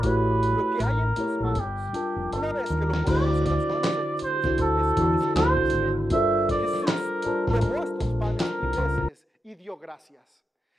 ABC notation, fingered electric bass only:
X:1
M:4/4
L:1/16
Q:"Swing 16ths" 1/4=79
K:Gdor
V:1 name="Fingered electric bass" clef=bass
A,,,3 z A,,,2 z B,,, G,,,2 z F,,, G,,, z _E,,2 | D,,3 z4 C,, D,,2 E,, z D,, C,, _A,,,2 | G,,,3 z4 A,,, z2 B,,,2 z C,, ^C,,2 |]